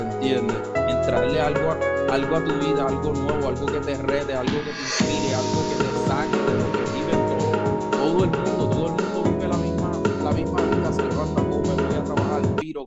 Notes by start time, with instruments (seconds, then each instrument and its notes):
Already playing: fingered electric bass G#1, synth keys G#3 B3 D#4 F#4 A#4 B4, analog synth pad G#3 F#4 G#4 B4
0.11 shaker
0.22 synth keys G#3 B3 D#4 F#4 G#4, shaker
0.37 shaker
0.49 cross-stick, shaker
0.64 shaker
0.75 fingered electric bass E1, analog synth pad E3 C#4 F#4 G#4, synth keys G#3 C#4 E4 F#4 B4, grand piano E5, shaker
0.91 shaker
1.03 shaker
1.16 grand piano B4, shaker
1.29 shaker
1.44 shaker
1.55 grand piano C#5, cross-stick, shaker
1.70 shaker
1.81 grand piano C#5, shaker
1.97 shaker
2.08 cross-stick, shaker
2.23 cross-stick, shaker
2.35 shaker
2.49 cross-stick, shaker
2.61 grand piano G#4, shaker
2.76 shaker
2.87 fingered electric bass E1, synth keys G#3 C#4 E4 F#4 A#4, shaker
3.03 shaker
3.15 shaker
3.29 cross-stick, shaker
3.41 shaker
3.56 shaker
3.68 cross-stick, shaker
3.83 shaker
3.94 reverse cymbal, shaker
4.08 cross-stick, shaker
4.21 shaker
4.35 shaker
4.47 kick, snare
5.00 log drum bass G#1, synth keys G#3 B3 D#4 F#4 A#4, kick, crash, downlifter, shaker
5.15 shaker
5.27 log drum bass G#1, open hi-hat, shaker
5.41 shaker
5.53 kick, shaker
5.68 shaker
5.80 log drum bass B1, cross-stick, open hi-hat, shaker
5.94 synth keys G#3 B3 D#4 F#4 A#4, shaker
6.06 log drum bass G#1, kick, shaker
6.21 shaker
6.33 synth keys G#3 B3 D#4 F#4 C#5, cross-stick, open hi-hat, shaker
6.47 log drum bass G#1, cross-stick, shaker
6.60 kick, shaker
6.74 cross-stick, shaker
6.86 log drum bass F#1, open hi-hat, shaker
7.01 shaker
7.12 log drum bass G#1, synth keys G#3 B3 D#4 F#4 A#4, kick, shaker
7.27 shaker
7.39 log drum bass G#1, open hi-hat, shaker
7.53 synth keys G#3 B3 D#4 F#4 G#4, cross-stick, shaker
7.66 kick, shaker
7.81 shaker
7.92 log drum bass B1, synth keys G#3 B3 D#4 F#4 C#5, cross-stick, open hi-hat, shaker
8.08 shaker
8.19 log drum bass B1, kick, shaker
8.33 cross-stick, shaker
8.45 synth keys G#3 B3 D#4 F#4 G#4, open hi-hat, shaker
8.60 log drum bass G#1, shaker
8.72 kick, shaker
8.87 shaker
8.98 cross-stick, open hi-hat, shaker
9.14 shaker
9.25 log drum bass E2, synth keys G#3 C#4 E4 F#4 B4, kick, shaker
9.40 shaker
9.52 log drum bass E2, open hi-hat, shaker
9.66 shaker
9.78 kick, shaker
9.93 shaker
10.05 log drum bass F#2, cross-stick, open hi-hat, shaker
10.19 synth keys G#3 C#4 E4 F#4 A#4, shaker
10.31 log drum bass E2, kick, shaker
10.46 shaker
10.58 synth keys G3 C#4 E4 F#4 B4, cross-stick, open hi-hat, shaker
10.64 synth keys G#3
10.72 log drum bass E2, cross-stick, shaker
10.84 kick, shaker
10.99 cross-stick, shaker
11.11 log drum bass D#2, open hi-hat, shaker
11.26 shaker
11.37 log drum bass E2, synth keys G#3 C#4 E4 F#4 B4, kick, shaker
11.52 shaker
11.64 log drum bass E2, open hi-hat, shaker
11.78 synth keys G#3 C#4 E4 F#4 B4, cross-stick, shaker
11.90 kick, shaker
12.05 shaker
12.17 log drum bass F#2, synth keys G3 C#4 E4 F#4 B4, kick, cross-stick, open hi-hat, shaker
12.23 synth keys G#3
12.32 shaker
12.44 log drum bass F#2, kick, shaker
12.58 cross-stick